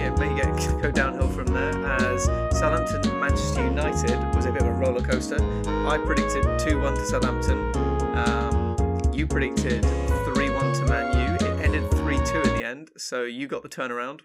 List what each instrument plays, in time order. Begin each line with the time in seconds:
Already playing: grand piano F#3 B3 D#4 F4, trumpet G#4
0.05 snare
0.16 fingered electric bass D#2, baritone saxophone G#2, kick, closed hi-hat
0.42 fingered electric bass D#2, grand piano F#3 B3 D#4 F#4, kick, closed hi-hat
0.69 kick, closed hi-hat
0.82 fingered electric bass B1, snare
0.94 fingered electric bass B1, grand piano F#3 B3 D#4 F4, snare, closed hi-hat
1.21 fingered electric bass G1, baritone saxophone F#2, kick, open hi-hat
1.46 fingered electric bass F#1, baritone saxophone F#2, grand piano F#3 A#3 C#4 F#4, trumpet A#4, kick, closed hi-hat
1.71 grand piano F#3 A#3 C#4 F#4, closed hi-hat
1.86 fingered electric bass G#1, trumpet C#5
1.96 fingered electric bass F#1, grand piano F#3 A#3 C#4 F#4, snare, closed hi-hat
2.25 fingered electric bass A#1, baritone saxophone A#2, trumpet D#5, kick, closed hi-hat
2.50 fingered electric bass A#1, grand piano F#3 A#3 C#4 F4, trumpet D#5, kick, closed hi-hat
2.77 closed hi-hat
2.90 fingered electric bass F#1, snare
3.02 grand piano F#3 A#3 C#4 F#4, trumpet C#5, snare, closed hi-hat
3.29 fingered electric bass G#1, baritone saxophone G#2, kick, closed hi-hat
3.43 fingered electric bass D2
3.55 fingered electric bass C#2, baritone saxophone F2, grand piano G#3 A#3 C#4 F4, trumpet A#4, closed hi-hat
3.81 grand piano G#3 A#3 C#4 F4, trumpet G#4, closed hi-hat
3.95 fingered electric bass D#2
4.07 fingered electric bass C#2, grand piano G#3 A#3 C#4 F4, snare, closed hi-hat
4.33 fingered electric bass F2, baritone saxophone A#2, kick, closed hi-hat
4.59 fingered electric bass F2, grand piano G#3 A#3 C#4 F4, kick, closed hi-hat
4.86 closed hi-hat
4.99 fingered electric bass C#2, snare
5.12 grand piano G#3 A#3 C#4 D#4, snare, closed hi-hat
5.38 fingered electric bass G#1, baritone saxophone G#2, grand piano G#3 A#3 D#4 G#4, kick, closed hi-hat
5.44 grand piano B3
5.51 fingered electric bass A1
5.64 fingered electric bass G#1, baritone saxophone G#2, closed hi-hat
5.68 trumpet A#4
5.90 grand piano G#3 B3 D#4 G#4, closed hi-hat
6.04 fingered electric bass A#1, trumpet C#5
6.15 fingered electric bass G#1, grand piano G#3 B3 D#4 G#4, snare, closed hi-hat
6.42 fingered electric bass B1, baritone saxophone A#2, trumpet D#5, kick, closed hi-hat
6.68 fingered electric bass B1, grand piano G#3 B3 D#4 G#4, kick, closed hi-hat
6.73 trumpet B4
6.96 closed hi-hat
7.08 fingered electric bass G#1, snare
7.20 fingered electric bass B1, grand piano G#3 B3 D#4 F#4, trumpet A#4, snare, closed hi-hat
7.48 baritone saxophone G#2, kick, closed hi-hat
7.61 fingered electric bass A#1
7.73 fingered electric bass C#2, baritone saxophone F2, grand piano A#3 C#4 F4 G#4, trumpet G#4, closed hi-hat
7.99 grand piano A#3 C#4 F4 A#4, closed hi-hat
8.14 fingered electric bass D#2
8.26 fingered electric bass C#2, grand piano A#3 C#4 F4 G#4, snare, closed hi-hat
8.41 snare
8.51 fingered electric bass F2, baritone saxophone A#2, kick, closed hi-hat
8.78 fingered electric bass F2, grand piano A#3 C#4 F4 G#4, kick, closed hi-hat
9.04 muted fingered electric bass stroke, kick, closed hi-hat
9.18 fingered electric bass C#2, snare
9.30 fingered electric bass C#2, grand piano A#3 C#4 F4 G#4, closed hi-hat
9.57 fingered electric bass D2, baritone saxophone G#2, snare, open hi-hat
9.70 snare
9.82 fingered electric bass C#2, baritone saxophone F2, grand piano B3 C#4 F4 G#4, string section C#5 C#6, kick, closed hi-hat, crash
10.08 fingered electric bass G#1, trumpet B4, kick, closed hi-hat
10.35 fingered electric bass G#1, grand piano B3 C#4 F4 A#4, trumpet C#5, snare, closed hi-hat
10.47 snare, closed hi-hat
10.60 baritone saxophone A#2, fingered electric bass C#3, closed hi-hat
10.74 closed hi-hat
10.87 grand piano B3 C#4 F4 G#4, horn section F4 G#4 B4, trumpet F5, kick, closed hi-hat
11.13 fingered electric bass C#2, horn section F4 G#4 B4, kick, closed hi-hat
11.27 fingered electric bass F2, snare
11.39 fingered electric bass F2, grand piano B3 C#4 F4 G#4, horn section F4 G#4 B4, trumpet D#5, snare, closed hi-hat
11.65 fingered electric bass E2, baritone saxophone G#2, trumpet C#5, kick, open hi-hat
11.91 fingered electric bass D#2, baritone saxophone D#2, grand piano C#4 D#4 F#4 A#4, string section A#4 A#5, kick, closed hi-hat
12.17 fingered electric bass A#1, kick, closed hi-hat
12.43 fingered electric bass A#1, grand piano C#4 D#4 F#4 A#4, snare, closed hi-hat
12.57 closed hi-hat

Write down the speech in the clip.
It may get go downhill from there as Southampton Manchester United was a bit of a roller coaster. I predicted 2 1 to Southampton. Um, you predicted 3 1 to Man U. It ended 3 2 in the end, so you got the turnaround.